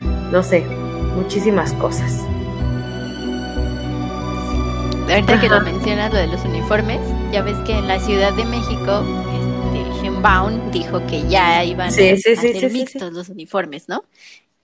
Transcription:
Already playing: double bass section B1, cello section B2, ambient pad B3
0.04 analog synth bass B2, synth arpeggio sound E3, ambient pad G3 E4 B4, french horn section G3 E4, viola section E4 G4, violin section G5 E6, taiko
0.37 synth arpeggio sound B3, analog synth bass B3, violin section E5
0.70 synth arpeggio sound B3, analog synth bass B3, grand piano B4 C#7, violin section F#5 D6
1.01 analog synth bass B2, synth arpeggio sound E3, taiko
1.19 violin section C#6
1.32 analog synth bass B2, synth arpeggio sound G3, violin section G5 B5
1.65 analog synth bass B2, violin section F#5, taiko mid
1.96 analog synth bass B2, synth arpeggio sound E3, violin section E5 B5, taiko low-mid
2.28 analog synth bass B2, synth arpeggio sound G3, taiko low
2.60 double bass section B1, cello section B2, analog synth bass B2, ambient pad F#3 B3 D4, french horn section F#3 D4, viola section F#3 D4, synth arpeggio sound B3, violin section D5 F#6, taiko
2.92 analog synth bass B3, synth arpeggio sound F#4, violin section E5
3.23 analog synth bass B3, synth arpeggio sound F#4, violin section F#5
3.56 analog synth bass B2, synth arpeggio sound B3, taiko
3.88 analog synth bass B2, synth arpeggio sound D4, violin section D6
4.21 analog synth bass B2, grand piano B5
4.52 analog synth bass B2, synth arpeggio sound B3, violin section E5, taiko
4.84 analog synth bass B2, synth arpeggio sound D4, violin section D5
5.16 analog synth bass B2, synth arpeggio sound F#3, viola section A3, ambient pad A3 C#4 C#5, french horn section A4, violin section F#5 C#6, taiko
5.49 analog synth bass B3, synth arpeggio sound C#4, violin section E5
5.80 analog synth bass B3, synth arpeggio sound C#4, violin section F#5
6.12 analog synth bass B2, synth arpeggio sound F#3, grand piano A5 F#6, taiko
6.44 analog synth bass B2, synth arpeggio sound A3, violin section G5 B5
6.76 analog synth bass B2, violin section A5
7.07 analog synth bass B2, synth arpeggio sound F#3, violin section F#5, taiko
7.39 analog synth bass B2, synth arpeggio sound A3, violin section E5, grand piano E6
7.71 double bass section B1, analog synth bass B2, cello section B2, ambient pad F#3 B3 D4 B4, viola section F#3 B3, french horn section F#3 B4, synth arpeggio sound B3, violin section F#5 D6, taiko
8.04 analog synth bass B3, synth arpeggio sound F#4
8.36 synth arpeggio sound F#3, analog synth bass B3, violin section G5
8.67 analog synth bass B2, synth arpeggio sound B3, violin section F#5, taiko
9.00 analog synth bass B2, synth arpeggio sound D4, violin section C#6
9.31 analog synth bass B2
9.63 analog synth bass B2, synth arpeggio sound B3, violin section E5 B5, taiko
9.95 analog synth bass B2, synth arpeggio sound D4, violin section D5
10.27 analog synth bass B2, ambient pad E3 G4, french horn section E3, synth arpeggio sound E3, viola section E4, violin section E5 G5, taiko
10.59 synth arpeggio sound B3, analog synth bass B3
10.91 synth arpeggio sound B3, analog synth bass B3
11.23 analog synth bass B2, synth arpeggio sound E3, taiko
11.54 analog synth bass B2, synth arpeggio sound G3
11.87 analog synth bass B2, grand piano D5 D6, taiko high

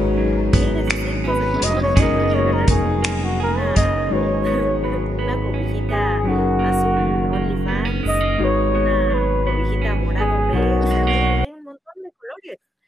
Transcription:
Already playing: analog synth bass G#1, clean electric guitar G#2 D#3 A#3 C#4, tine electric piano G#3 D#4 F#4 G#4 B4 C#5, ambient pad G#3 B3 F#4
0.17 clean electric guitar F#3
0.53 analog synth bass G#1, clean electric guitar B3, kick, closed hi-hat
0.87 clean electric guitar F#3, finger snap, closed hi-hat
1.24 clean electric guitar C#4, flugelhorn B4
1.60 analog synth bass F1, clean electric guitar F#3, closed hi-hat
1.64 flugelhorn D#5
1.82 flugelhorn C#5
1.94 analog synth bass F#1, tine electric piano F#3 C#4, clean electric guitar F#3 G#4, ambient pad F#3 C#4 D#4 G#4 A#4, kick, closed hi-hat
1.98 tine electric piano D#4 G#4 A#4, flugelhorn D#5
2.31 clean electric guitar A#3, flugelhorn C#5
2.53 flugelhorn A#4
2.68 analog synth bass F1, clean electric guitar D#4, flugelhorn G#4, kick, closed hi-hat
3.02 clean electric guitar A#3, finger snap, closed hi-hat
3.24 flugelhorn F#4
3.40 clean electric guitar G#4, flugelhorn A#4
3.60 flugelhorn C#5
3.75 analog synth bass F#1, clean electric guitar A#3, flugelhorn D#5, kick, closed hi-hat
4.09 analog synth bass G#1, clean electric guitar G#2, tine electric piano G#3 D#4 F#4, flugelhorn C#5
4.13 tine electric piano G#4 B4 C5
4.23 tine electric piano C#5
4.47 clean electric guitar B3
4.84 clean electric guitar F#3, flugelhorn B4
5.19 clean electric guitar B3
5.54 clean electric guitar C#4
5.89 clean electric guitar B3, flugelhorn G#4
6.24 analog synth bass F#1, clean electric guitar F#2, tine electric piano F#3 C#4
6.28 tine electric piano D#4 G#4 A4, flugelhorn F#4
6.38 tine electric piano A#4
6.59 clean electric guitar A#3
6.97 clean electric guitar D#3
7.33 clean electric guitar A#3
7.68 clean electric guitar B3
7.85 clean electric guitar C#4
8.03 analog synth bass F#1, clean electric guitar G#3
8.08 flugelhorn D#5
8.21 clean electric guitar A#3
8.38 analog synth bass G#1, clean electric guitar G#2, tine electric piano G#3 D#4 F#4 G#4
8.44 tine electric piano B4 C#5, flugelhorn C#5
8.75 clean electric guitar B3
9.10 clean electric guitar F#3, flugelhorn B4
9.47 clean electric guitar B3
9.81 clean electric guitar C#4
10.18 clean electric guitar B3, flugelhorn G#4
10.52 analog synth bass B1, tine electric piano B2 F#3 D#4, clean electric guitar B2, flugelhorn F#4
10.57 tine electric piano A#4 C#5
10.91 clean electric guitar G#3
11.07 clean electric guitar A#3
11.24 clean electric guitar F#3

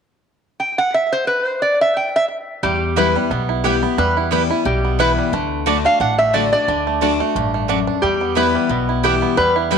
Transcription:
0.60 resonator guitar played with a steel bar G5
0.78 resonator guitar played with a steel bar F#5
0.94 resonator guitar played with a steel bar E5
1.12 resonator guitar played with a steel bar C5
1.27 resonator guitar played with a steel bar B4
1.46 resonator guitar played with a steel bar C5
1.62 resonator guitar played with a steel bar D5
1.81 resonator guitar played with a steel bar E5
1.97 resonator guitar played with a steel bar G5
2.16 resonator guitar played with a steel bar E5
2.63 upright bass E2, steel-string acoustic guitar E2, five-string banjo G3, resonator guitar played with a steel bar G4
2.96 steel-string acoustic guitar E3 G3 B3 E4, mandolin B3 E4 B4 G5, five-string banjo E4, resonator guitar played with a steel bar B4
3.15 five-string banjo G3, steel-string acoustic guitar B3 E4
3.30 upright bass B1, steel-string acoustic guitar B2, five-string banjo B3
3.49 five-string banjo E4
3.64 steel-string acoustic guitar E3 G3 B3 E4, mandolin B3 E4 B4 G5, resonator guitar played with a steel bar G4, five-string banjo G4
3.83 five-string banjo B3, steel-string acoustic guitar B3 E4
3.98 upright bass E2, steel-string acoustic guitar E2, five-string banjo G3, resonator guitar played with a steel bar B4
4.17 five-string banjo E4
4.31 steel-string acoustic guitar E3 G3 B3 E4, five-string banjo G3, mandolin B3 E4 B4 G5
4.49 steel-string acoustic guitar B3 E4, five-string banjo E4
4.65 upright bass B1, steel-string acoustic guitar B2, five-string banjo G3, resonator guitar played with a steel bar G4
4.85 five-string banjo B3
4.99 steel-string acoustic guitar E3 G3 B3 E4, mandolin B3 E4 B4 G5, five-string banjo E4, resonator guitar played with a steel bar B4
5.18 five-string banjo G3
5.33 upright bass D2, five-string banjo A3
5.66 steel-string acoustic guitar D3 A3 D4 F#4, mandolin A3 F#4 D5 A5, five-string banjo D4
5.85 five-string banjo D4, steel-string acoustic guitar D4 F#4, resonator guitar played with a steel bar F5
6.00 upright bass A1, steel-string acoustic guitar A2, five-string banjo D4, resonator guitar played with a steel bar F#5
6.18 five-string banjo A3, resonator guitar played with a steel bar E5
6.33 steel-string acoustic guitar D3 A3 D4 F#4, mandolin A3 F#4 D5 A5, five-string banjo D4, resonator guitar played with a steel bar D5
6.52 five-string banjo D4, steel-string acoustic guitar D4 F#4, resonator guitar played with a steel bar D5
6.68 upright bass D2, steel-string acoustic guitar D3, five-string banjo D4
6.87 five-string banjo A3
7.01 steel-string acoustic guitar D3 A3 D4 F#4, mandolin A3 F#4 D5 A5, five-string banjo D4
7.20 five-string banjo A3, steel-string acoustic guitar D4 F#4
7.35 upright bass A1, steel-string acoustic guitar G2, five-string banjo D4
7.54 five-string banjo A3
7.68 steel-string acoustic guitar F#2, mandolin A3 F#4 D5 A5, five-string banjo D4
7.87 five-string banjo D4
8.02 upright bass E2, steel-string acoustic guitar E2, five-string banjo G3, resonator guitar played with a steel bar G4
8.21 five-string banjo B3
8.35 steel-string acoustic guitar E3 G3 B3 E4, mandolin B3 E4 B4 G5, five-string banjo E4, resonator guitar played with a steel bar B4
8.55 five-string banjo G3
8.69 upright bass B1, steel-string acoustic guitar B2, five-string banjo B3
8.89 five-string banjo E4
9.03 steel-string acoustic guitar E3 G3 B3 E4, mandolin B3 E4 B4 G5, five-string banjo G4, resonator guitar played with a steel bar G4
9.22 five-string banjo B3
9.37 steel-string acoustic guitar E2, upright bass E2, five-string banjo G3, resonator guitar played with a steel bar B4
9.56 five-string banjo E4
9.71 steel-string acoustic guitar E3 G3 B3 E4, five-string banjo G3, mandolin B3 E4 B4 G5

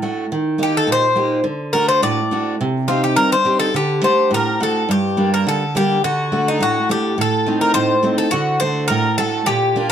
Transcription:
Already playing: steel-string acoustic guitar A2
0.02 steel-string acoustic guitar A3 D4 F#4
0.32 steel-string acoustic guitar D#3
0.58 steel-string acoustic guitar A#3 D#4 G4
0.63 bouzouki G4
0.77 bouzouki A4
0.87 steel-string acoustic guitar A#2
0.92 bouzouki C5
1.16 steel-string acoustic guitar A#3 D#4 G4
1.44 steel-string acoustic guitar D3
1.73 steel-string acoustic guitar A3 D4 F#4, bouzouki A#4
1.88 bouzouki C5
2.02 steel-string acoustic guitar A2, bouzouki D5
2.31 steel-string acoustic guitar A3 D4 F#4
2.61 steel-string acoustic guitar C3
2.88 steel-string acoustic guitar C4 D#4 G4, bouzouki F4
3.04 bouzouki G4
3.16 steel-string acoustic guitar G2, bouzouki A#4
3.32 bouzouki C5
3.45 steel-string acoustic guitar C4 D#4 G4
3.59 bouzouki A4
3.74 steel-string acoustic guitar D3, bouzouki G4
4.03 steel-string acoustic guitar A3 D4 F#5, bouzouki C5
4.31 steel-string acoustic guitar A2, bouzouki A#4
4.60 steel-string acoustic guitar A3 D4 F#4, bouzouki A4
4.89 steel-string acoustic guitar G2, bouzouki G4
5.17 steel-string acoustic guitar G3 A#3 D4
5.34 bouzouki A#4
5.47 steel-string acoustic guitar D3, bouzouki A4
5.75 steel-string acoustic guitar G3 A#3 D4, bouzouki G4
6.04 steel-string acoustic guitar D3, bouzouki F#4
6.32 steel-string acoustic guitar A3 D4 F#4
6.48 bouzouki D#4
6.60 steel-string acoustic guitar A2, bouzouki F#4
6.89 steel-string acoustic guitar A3 D4 F#4, bouzouki G4
7.18 steel-string acoustic guitar A2, bouzouki A4
7.46 steel-string acoustic guitar A3 C4 D#4
7.61 bouzouki A#4
7.74 steel-string acoustic guitar A2, bouzouki C5
8.03 steel-string acoustic guitar A3 C4 D#4
8.18 bouzouki A4
8.31 steel-string acoustic guitar D3, bouzouki F#4
8.60 steel-string acoustic guitar A3 D4 F#4, bouzouki C5
8.88 steel-string acoustic guitar A2, bouzouki A#4
9.18 steel-string acoustic guitar A3 D4 F#4, bouzouki A4
9.46 steel-string acoustic guitar A#2, bouzouki G4
9.76 steel-string acoustic guitar A#3 D4 F4

